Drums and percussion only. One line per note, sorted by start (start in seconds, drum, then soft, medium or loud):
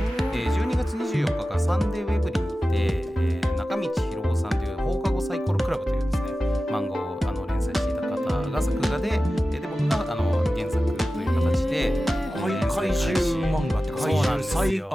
0.06 closed hi-hat medium
0.19 finger snap loud
0.19 kick loud
0.19 closed hi-hat medium
0.33 closed hi-hat medium
0.60 closed hi-hat medium
0.73 kick loud
0.73 closed hi-hat medium
0.87 closed hi-hat soft
1.14 closed hi-hat medium
1.27 finger snap loud
1.27 kick loud
1.27 closed hi-hat medium
1.42 closed hi-hat medium
1.68 closed hi-hat medium
1.81 kick loud
1.81 closed hi-hat medium
1.95 closed hi-hat medium
2.23 closed hi-hat medium
2.35 finger snap loud
2.35 kick loud
2.35 closed hi-hat medium
2.50 closed hi-hat soft
2.76 closed hi-hat medium
2.89 kick loud
2.89 closed hi-hat medium
3.03 closed hi-hat medium
3.30 closed hi-hat medium
3.43 finger snap loud
3.43 kick loud
3.43 closed hi-hat medium
3.58 closed hi-hat medium
3.84 closed hi-hat soft
3.97 kick loud
3.97 closed hi-hat medium
4.11 closed hi-hat medium
4.39 closed hi-hat medium
4.51 finger snap loud
4.51 kick loud
4.51 closed hi-hat medium
4.66 closed hi-hat soft
4.93 closed hi-hat medium
5.05 kick loud
5.05 closed hi-hat medium
5.20 closed hi-hat medium
5.47 closed hi-hat medium
5.59 finger snap loud
5.59 kick loud
5.59 closed hi-hat medium
5.74 closed hi-hat medium
6.01 closed hi-hat medium
6.13 kick loud
6.13 closed hi-hat medium
6.28 closed hi-hat medium
6.55 closed hi-hat medium
7.22 kick loud
7.22 closed hi-hat medium
7.36 closed hi-hat medium
7.63 closed hi-hat medium
7.75 kick loud
7.75 snare loud
7.75 clap loud
7.75 closed hi-hat medium
7.90 closed hi-hat medium
8.17 closed hi-hat medium
8.29 kick loud
8.29 closed hi-hat medium
8.44 closed hi-hat medium
8.71 closed hi-hat medium
8.84 kick loud
8.84 snare loud
8.84 clap loud
8.84 closed hi-hat medium
8.98 closed hi-hat medium
9.25 closed hi-hat medium
9.38 kick loud
9.38 closed hi-hat medium
9.52 closed hi-hat medium
9.79 closed hi-hat medium
9.91 kick loud
9.91 snare loud
9.91 clap loud
9.91 closed hi-hat medium
10.06 closed hi-hat medium
10.33 closed hi-hat soft
10.46 kick loud
10.46 closed hi-hat medium
10.60 closed hi-hat medium
10.87 closed hi-hat medium
11.00 kick loud
11.00 snare loud
11.00 clap loud
11.00 closed hi-hat medium
11.14 closed hi-hat soft
11.41 closed hi-hat medium
11.54 kick loud
11.54 closed hi-hat medium
11.68 closed hi-hat medium
11.95 closed hi-hat medium
12.08 kick loud
12.08 snare medium
12.08 clap loud
12.08 closed hi-hat medium
12.23 closed hi-hat medium
12.49 closed hi-hat soft
12.62 kick loud
12.62 closed hi-hat medium
12.76 closed hi-hat medium
13.04 closed hi-hat medium
13.16 kick loud
13.16 snare medium
13.16 clap loud
13.16 closed hi-hat medium
13.31 closed hi-hat medium
13.57 closed hi-hat medium
13.70 kick loud
13.70 closed hi-hat medium
13.84 closed hi-hat medium
13.97 open hi-hat medium
14.12 closed hi-hat medium
14.24 kick loud
14.24 snare loud
14.24 clap loud
14.24 closed hi-hat medium
14.39 closed hi-hat medium
14.51 open hi-hat medium
14.65 closed hi-hat medium